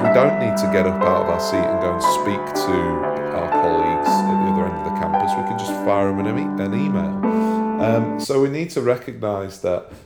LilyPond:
\new Staff \with { instrumentName = "Grand piano" } { \time 4/4 \key g \major \tempo 4 = 58 << { e''4 c''4 b''4. a''8 | a''4 g''2 a4 | } \\ { c,8 g8 a'8 e'8 d,8 <d' g'>8 d,8 <d' a'>8 | g,8 g8 b'8 d'8 d8 g8 b'8 d'8 | } >> }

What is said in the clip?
we don't need to get up out of our seat and go and speak to our colleagues at the other end of the campus. We can just fire them an, an email. Um, so we need to recognise that